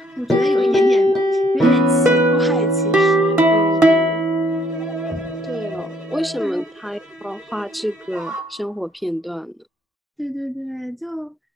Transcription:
Already playing: resonator guitar played with a steel bar E4
0.30 steel-string acoustic guitar F3 G4
0.74 steel-string acoustic guitar G4
1.15 steel-string acoustic guitar G4
1.60 steel-string acoustic guitar E3 B3
1.65 steel-string acoustic guitar C#4
2.06 resonator guitar played with a steel bar B4
2.94 resonator guitar played with a steel bar G4
3.38 resonator guitar played with a steel bar E4
3.82 resonator guitar played with a steel bar E4

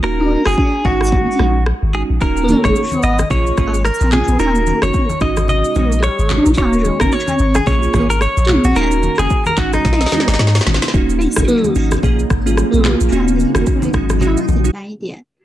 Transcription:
0.03 sub bass D#1, synth keys A#3 C#4 D#4 F#4, clean electric guitar A#4
0.46 sub bass F#1, synth keys A#3 C#4 D#4 F#4, clean electric guitar G#4, cross-stick
0.58 kick
0.85 sub bass G#1, synth keys G#3 C#4 D#4 F#4, clean electric guitar F#4, kick
1.01 cross-stick
1.12 kick
1.39 sub bass A#1, synth keys G#3 C#4 D#4 F#4, cross-stick
1.66 cross-stick
1.82 sub bass G#1
1.94 synth keys G#3 C#4 D#4 F#4, clean electric guitar G#4
2.10 sub bass A#1
2.21 sub bass D#1, synth keys A#3 C#4 D#4 F#4, clean electric guitar A#4, kick, shaker
2.37 shaker
2.49 high conga, shaker
2.64 sub bass F#1, synth keys A#3 C#4 D#4 F#4, clean electric guitar C#5, kick, cross-stick, high conga, shaker
2.76 shaker
2.91 high conga, shaker
3.03 sub bass G#1, clean electric guitar D#5, shaker
3.19 cross-stick, high conga, shaker
3.30 sub bass A#1, synth keys A#3 C#4 F4 G#4, clean electric guitar C#5, kick, low conga, shaker
3.47 shaker
3.57 sub bass G#1, synth keys A#3 C#4 F4 G#4, kick, cross-stick, high conga, shaker
3.74 shaker
3.85 clean electric guitar A#4, cross-stick, shaker
4.01 sub bass A#1, shaker
4.12 synth keys A#3 C#4 F4 G#4, clean electric guitar G#4, clap, high conga, low conga, shaker
4.28 sub bass A#1, shaker
4.39 sub bass D#1, synth keys A#3 C#4 D#4 F#4, clean electric guitar A#4, shaker
4.55 shaker
4.67 high conga, shaker
4.82 sub bass F#1, synth keys A#3 C#4 D#4 F#4, clean electric guitar C#5, cross-stick, high conga, shaker
4.94 kick, shaker
5.09 high conga, shaker
5.21 sub bass G#1, synth keys G#3 C#4 D#4 F#4, clean electric guitar D#5, kick, cross-stick, shaker
5.37 cross-stick, high conga, shaker
5.48 clean electric guitar D#5, low conga, shaker
5.64 shaker
5.75 sub bass A#1, synth keys G#3 C#4 D#4 F#4, high conga, shaker
5.92 shaker
6.03 clean electric guitar C#5, cross-stick, shaker
6.19 sub bass G#1, shaker
6.30 synth keys G#3 C#4 D#4 F#4, clap, high conga, low conga, shaker
6.46 sub bass A#1, shaker
6.57 sub bass D#1, synth keys A#3 C#4 D#4 F#4, clean electric guitar C#5, kick, shaker
6.73 shaker
6.85 high conga, shaker
7.00 sub bass F#1, synth keys A#3 C#4 D#4 F#4, clean electric guitar A#4, kick, cross-stick, high conga, shaker
7.12 clean electric guitar C#5, shaker
7.28 high conga, shaker
7.39 sub bass G#1, shaker
7.55 clean electric guitar G#4, cross-stick, high conga, shaker
7.66 sub bass A#1, synth keys A#3 C#4 F4 G#4, clean electric guitar C#5, kick, low conga, shaker
7.83 shaker
7.94 sub bass G#1, synth keys A#3 C#4 F4 G#4, kick, cross-stick, high conga, shaker
8.10 clean electric guitar A#4, shaker
8.21 clean electric guitar C#5, cross-stick, shaker
8.37 sub bass A#1, shaker
8.48 synth keys A#3 C#4 F4 G#4, clap, high conga, low conga, shaker
8.64 sub bass A#1, clean electric guitar F#4, shaker
8.76 sub bass D#1, synth keys A#3 C#4 D#4 F#4, clean electric guitar A#4, shaker
8.91 shaker
9.03 high conga, shaker
9.18 sub bass F#1, synth keys A#3 C#4 D#4 F#4, clean electric guitar G#4, cross-stick, high conga, shaker
9.30 kick, shaker
9.46 clean electric guitar A#4, high conga, shaker
9.57 sub bass G#1, synth keys G#3 C#4 D#4 F#4, clean electric guitar F#4, kick, clap, shaker
9.73 clean electric guitar D#4, cross-stick, high conga, shaker
9.84 sub bass A#1, kick, snare, low conga, shaker
9.93 snare
10.01 snare, shaker
10.06 snare
10.12 synth keys G#3 C#4 D#4 F#4, snare, high conga, shaker
10.20 snare
10.28 sub bass G#1, snare, shaker
10.34 snare
10.39 sub bass G#2, snare, shaker
10.47 snare
10.55 snare, shaker
10.61 snare
10.66 sub bass G#1, synth keys G#3 C#4 D#4 F#4, snare, high conga, low conga, shaker
10.74 snare
10.82 snare, shaker
10.88 snare
10.94 sub bass D#1, ambient pad C#3 A#3, synth keys A#3 C#4 D#4 F#4, kick, shaker
11.10 shaker
11.21 shaker
11.36 sub bass F#1, synth keys A#3 C#4 D#4 F#4, kick, cross-stick, high conga, shaker
11.48 shaker
11.64 high conga, shaker
11.75 sub bass G#1, synth keys A#3 C#4 D#4 F#4, shaker
11.92 cross-stick, high conga, shaker
12.03 sub bass A#1, synth keys A#3 C#4 F4 G#4, kick, low conga, shaker
12.19 shaker
12.30 sub bass G#1, kick, cross-stick, high conga, shaker
12.46 synth keys A#3 C#4 F4 G#4, shaker
12.57 cross-stick, shaker
12.73 sub bass A#1, shaker
12.85 synth keys A#3 C#4 F4 G#4, clap, high conga, low conga, shaker
13.01 sub bass A#1, shaker
13.12 sub bass D#1, ambient pad F#3 D#4, synth keys A#3 C#4 D#4 F#4, shaker
13.28 shaker
13.40 shaker
13.55 sub bass F#1, synth keys A#3 C#4 D#4 F#4, cross-stick, high conga, shaker
13.67 kick, shaker
13.82 high conga, shaker
13.93 sub bass G#1, synth keys G#3 C#4 D#4 F#4, kick, cross-stick, shaker
14.10 cross-stick, high conga, shaker
14.21 synth keys G#3 C#4 D#4 F#4, low conga, shaker
14.37 shaker
14.48 sub bass A#1, high conga, shaker
14.64 synth keys G#3 C#4 D#4 F#4, shaker

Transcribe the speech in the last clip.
多一些前景。就比如说，嗯，餐桌上的桌布，就通常人物穿的衣服，就正面主主被摄主体，嗯，背写主体，可能就穿的衣服会稍微简单一点。